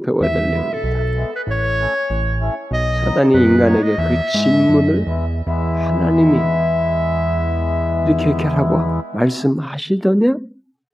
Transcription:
0.20 0.62 E2 medium
0.20 0.75 E5 loud
0.53 0.68 G#3 medium
0.53 0.68 B3 soft
0.53 0.69 E4 medium
0.73 1.34 A4 medium
0.84 1.25 B1 medium
1.16 1.30 G#3 medium
1.16 1.31 B3 soft
1.16 1.31 E4 medium
1.36 1.42 B4 medium
1.47 1.87 A1 medium
1.47 2.39 C#5 medium
1.79 1.93 A3 medium
1.79 1.93 C#4 soft
1.79 1.93 E4 medium
2.10 2.50 A1 medium
2.40 2.54 A3 medium
2.40 2.54 C#4 medium
2.40 2.55 E4 medium
2.71 3.11 B1 medium
2.71 3.16 D#5 loud
3.04 3.17 F#3 medium
3.04 3.17 B3 medium
3.04 3.17 D#4 medium
3.21 3.27 A4 medium
3.34 3.76 F#2 medium
3.34 3.67 B4 medium
3.66 3.81 F#3 medium
3.66 3.81 B3 medium
3.66 3.81 D#4 medium
3.66 3.85 C#5 medium
3.83 4.00 D#5 medium
3.98 4.21 E2 loud
3.98 5.07 E5 loud
4.34 4.65 G#2 medium
4.34 4.49 G#3 soft
4.34 4.50 B3 soft
4.34 4.50 E4 medium
4.69 5.03 F#2 medium
5.07 5.42 E2 medium
5.07 5.25 G#3 medium
5.07 5.25 B3 medium
5.07 5.25 E4 medium
5.47 8.99 E2 medium
5.47 9.00 G#3 medium
5.47 9.00 B3 medium
5.47 9.00 E4 medium
5.47 9.00 E5 medium

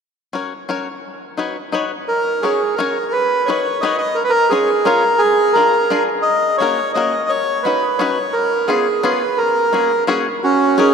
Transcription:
0.33 0.51 C#4 soft
0.33 0.52 F#4 soft
0.33 0.52 A#4 soft
0.33 0.52 C#5 medium
0.69 0.86 C#4 medium
0.69 0.87 F#4 medium
0.69 0.87 A#4 medium
0.69 0.87 C#5 medium
1.37 1.55 D#4 medium
1.37 1.56 F#4 soft
1.37 1.56 B4 soft
1.37 1.56 C#5 medium
1.72 1.90 D#4 medium
1.72 1.91 F#4 medium
1.72 1.91 B4 medium
1.72 1.91 C#5 medium
2.08 2.45 A#4 medium
2.42 2.61 C#4 medium
2.42 2.61 F#4 soft
2.42 2.75 G#4 medium
2.42 2.62 A#4 soft
2.42 2.62 C#5 soft
2.75 2.96 C#4 medium
2.75 2.96 F#4 medium
2.75 3.13 A#4 medium
2.80 2.97 A#4 medium
2.80 2.97 C#5 medium
3.12 3.49 B4 loud
3.46 3.65 D#4 soft
3.46 3.66 F#4 soft
3.46 3.66 B4 soft
3.46 3.83 C#5 medium
3.50 3.66 C#5 medium
3.81 4.00 D#4 medium
3.81 4.00 F#4 medium
3.81 4.01 B4 medium
3.81 4.01 C#5 medium
3.81 3.96 D#5 medium
3.98 4.17 D#5 medium
4.15 4.23 A#4 medium
4.24 4.31 B4 medium
4.30 4.51 A#4 loud
4.50 4.69 C#4 soft
4.50 4.69 F4 soft
4.50 4.86 G#4 medium
4.50 4.69 G#4 medium
4.50 4.69 C#5 medium
4.85 5.03 C#4 medium
4.85 5.03 F4 medium
4.85 5.03 G#4 medium
4.85 5.21 A#4 medium
4.85 5.04 C#5 medium
5.18 5.55 G#4 loud
5.53 5.73 D4 soft
5.53 5.73 F4 soft
5.53 5.74 G#4 soft
5.53 6.03 A#4 medium
5.53 5.74 A#4 soft
5.90 6.08 D4 medium
5.90 6.08 F4 medium
5.90 6.09 G#4 medium
5.90 6.09 A#4 medium
6.22 6.57 D#5 medium
6.58 6.78 A#3 soft
6.58 6.78 C#4 soft
6.58 6.79 F#4 soft
6.58 6.92 C#5 medium
6.62 6.79 A#4 medium
6.94 7.13 A#3 medium
6.94 7.13 C#4 soft
6.94 7.14 F#4 medium
6.94 7.14 A#4 medium
6.94 7.31 D#5 medium
7.29 7.66 C#5 loud
7.63 7.83 C#4 soft
7.63 7.83 D#4 soft
7.63 7.83 F#4 medium
7.63 8.00 B4 medium
7.63 7.84 B4 medium
7.98 8.17 C#4 medium
7.98 8.17 D#4 medium
7.98 8.18 F#4 medium
7.98 8.18 B4 medium
7.98 8.35 C#5 medium
8.33 8.69 A#4 medium
8.67 8.86 B3 medium
8.67 8.86 C#4 medium
8.67 8.86 F4 medium
8.67 9.04 G#4 medium
8.67 8.87 G#4 medium
9.03 9.21 B3 medium
9.03 9.21 C#4 medium
9.03 9.21 F4 medium
9.03 9.21 G#4 medium
9.03 9.39 B4 medium
9.38 10.04 A#4 medium
9.73 9.90 A#3 soft
9.73 9.91 C#4 soft
9.73 9.91 F#4 soft
9.73 9.91 G#4 medium
10.07 10.26 A#3 medium
10.07 10.26 C#4 medium
10.07 10.26 F#4 medium
10.07 10.26 G#4 medium
10.43 10.93 C#4 medium
10.43 10.80 F#4 medium
10.78 10.94 C#4 medium
10.78 10.94 D#4 soft
10.78 10.94 F#4 soft
10.78 10.94 G#4 medium
10.78 10.94 A#4 medium

